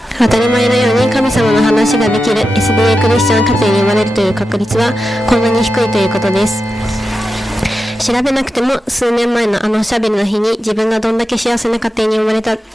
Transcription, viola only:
0.28 C5
1.00 C5
1.35 A4
2.07 A4
2.43 B4
3.14 B4
3.52 C5
4.70 C5

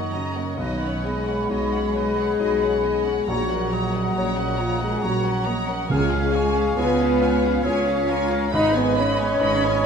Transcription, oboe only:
Already playing: C#5
0.60 B4
1.51 C#5
1.96 B4
3.29 C#5
3.73 D#5
5.03 C#5
5.47 D#5
5.91 F5
6.35 C#5
6.78 D#5
7.22 F5
7.66 G#4
8.10 A#4
8.54 B4
9.41 D#5

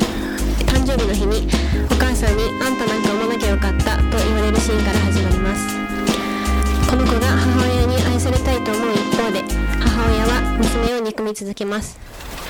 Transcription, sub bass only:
0.39 G#1
1.15 G#1
1.53 C#2
1.91 C#2
2.11 G#1
2.28 F1
3.43 C2
4.95 F2
5.31 F1
6.46 C2
7.22 F2
8.36 C#2
9.50 G#1

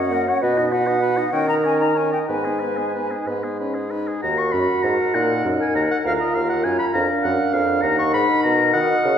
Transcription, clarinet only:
Already playing: D#5
0.12 C#5
0.42 B4
1.32 A#4
2.28 B4
4.22 F#5
6.04 A#5
6.94 F5
7.83 F#5
8.74 D#5

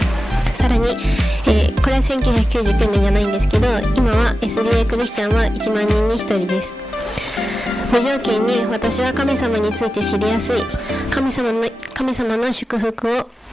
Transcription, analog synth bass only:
0.31 E1
0.75 E1
1.04 G1
1.48 D2
1.78 G1
2.22 G1
2.65 A1
3.10 G1
3.39 G1
3.54 G2
3.84 G1
3.98 G1

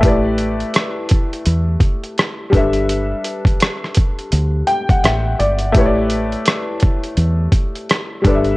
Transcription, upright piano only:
Already playing: E5
0.01 A3 E4 G4
0.05 B4 D5
2.50 G3 D4 A4
2.55 B4 E5
4.67 G5
4.90 F#5
5.04 E5
5.39 D5
5.72 A3 E4 G4
5.77 B4 C#5
5.85 D5
8.22 G3 D4 A4
8.27 B4 D5
8.35 E5

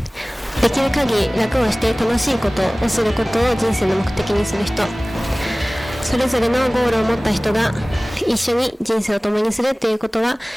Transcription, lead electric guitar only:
0.57 D4 D5
0.73 F#4 F#5
1.21 E4 E5
1.45 E4 E5
1.69 F#4 F#5
3.10 D4 D5
3.26 G4 G5
3.73 F#4 F#5
4.34 E4 E5
4.52 E4 E5
4.70 F#4 F#5
4.85 E4 E5
5.61 D5
7.93 D5

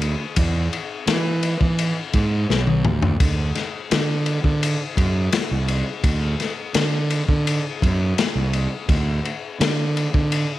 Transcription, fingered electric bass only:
Already playing: D2
0.37 E2
1.08 E3
1.61 E3
2.14 G#2
2.50 B1
2.85 D2
3.20 D2
3.92 D3
4.45 D3
4.98 F#2
5.51 C2
6.04 D2
6.75 D3
7.28 D3
7.83 F#2
8.35 C2
8.88 D2
9.60 D3
10.14 D3

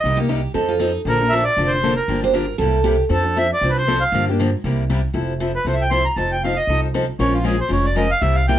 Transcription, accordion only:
Already playing: D#5
1.09 A#4
1.29 E5
1.44 D5
1.68 C5
1.96 A#4
3.12 A4
3.38 E5
3.54 D5
3.70 B4
3.78 C5
4.01 F5
5.56 B4
5.68 C5
5.74 E5
5.81 G5
5.91 C6
6.05 A#5
6.17 A5
6.32 G5
6.44 F5
6.56 D#5
7.20 C#5
7.34 F4
7.46 G#4
7.61 C5
7.73 C#5
7.85 D5
7.96 D#5
8.11 F5
8.21 E5
8.35 F5
8.48 G5

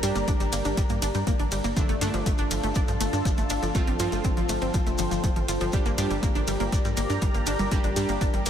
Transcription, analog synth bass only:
0.03 G2
0.16 G1
0.28 G1
0.40 G1
0.53 G1
0.65 G1
0.77 G1
0.90 G2
1.02 G1
1.15 G2
1.27 G1
1.39 G1
1.52 G1
1.64 G1
1.77 G1
1.89 G1
2.01 G2
2.14 G1
2.26 G1
2.39 G1
2.51 G1
2.63 G1
2.76 G1
2.88 G2
3.01 G1
3.13 G2
3.25 G1
3.38 G1
3.50 G1
3.63 G1
3.75 G1
3.87 G1
4.00 G2
4.12 G1
4.24 G1
4.37 G1
4.49 G1
4.62 G1
4.74 G1
4.87 F1
4.99 G1
5.11 G1
5.24 F1
5.36 G1
5.48 G1
5.61 G1
5.73 G1
5.86 G1
5.98 G2
6.10 G1
6.35 G1
6.48 G1
6.60 G1
6.72 G1
6.85 G2
6.97 G1
7.10 G2
7.22 G1
7.35 G1
7.47 G1
7.59 G1
7.72 G1
7.84 G1
7.96 G2
8.09 G1
8.21 G1
8.34 G1
8.46 G1

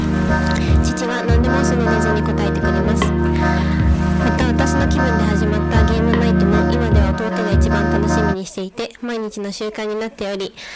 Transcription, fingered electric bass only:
Already playing: D#2
0.29 D#2
0.68 D#2
1.29 D#2
2.63 D#2
2.84 D#2
3.01 D#2
4.40 D#2
5.74 D#2
5.96 D#2
6.52 D#2
6.91 D#2
7.52 D#2

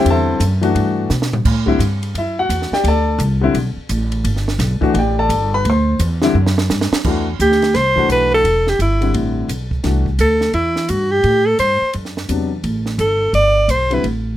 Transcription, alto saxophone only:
7.41 G4
7.76 C5
8.12 B4
8.34 A4
8.69 G4
8.82 E4
10.21 A4
10.54 E4
10.90 F#4
11.11 G4
11.46 A4
11.60 C5
13.00 A4
13.35 D5
13.71 C5
13.93 B4

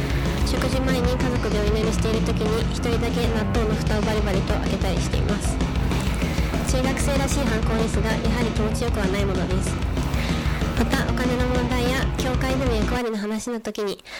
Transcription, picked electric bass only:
0.10 C#2
0.26 C#2
0.41 C#2
0.57 C#2
0.73 C#2
0.88 F2
1.04 C#2
1.36 A#1
1.67 D#2
1.82 A#1
1.99 A#1
2.14 A#1
2.30 A#1
2.45 F1
2.61 F1
2.76 F1
2.92 F1
3.08 F2
3.24 D#2
3.39 G2
3.55 D#2
3.86 F1
4.02 F1
4.18 F1
4.34 C2
4.50 F1
4.65 D#2
4.81 F1
4.95 C2
5.14 F1
5.44 F1
5.60 C2
5.76 F1
5.90 C2
6.07 F1
6.22 D#2
6.38 D#2
6.52 D#2
6.69 D#2
6.83 A#2
7.00 D#2
7.14 C#2
7.31 D#2
7.47 A#1
7.63 D#2
7.94 D#2
8.10 A#2
8.26 D#2
8.40 A#2
8.57 D#2
8.88 F1
9.03 F1
9.19 F1
9.34 F1
9.50 F1
9.66 F1
9.82 F1
9.98 C#2
10.14 D#2
10.29 D#2
10.46 D#2
10.61 D#2
10.77 D#2
10.93 D#2
11.09 A#2
11.24 D#2
11.40 C#2
11.56 C#2
11.72 C#2
11.86 C#2
12.03 C#2
12.18 C#2
12.34 C#2
12.50 C#2
12.66 A#1
12.82 A#1

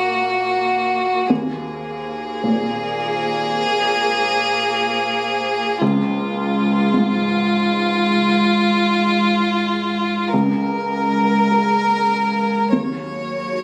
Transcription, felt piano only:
Already playing: A#2
1.30 D#2
2.44 A#2
5.82 C#2
6.94 G#2
10.33 C#2
11.51 G#4 A#4
12.72 D#2

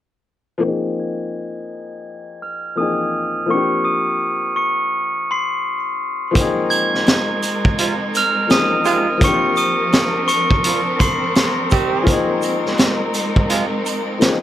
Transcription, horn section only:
7.78 C3 F3 G#3 F4
8.85 C3 F3 G#3 F4
10.65 D3 F3 A#3 F4
11.71 D#3 G3 C4 G4
13.50 C3 F3 G#3 F4

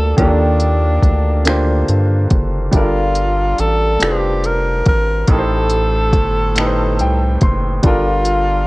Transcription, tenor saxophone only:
Already playing: A4
0.18 D4
2.75 F4
3.60 A4
4.03 G4
4.46 A#4
4.88 A#4
5.31 A4
7.86 F4

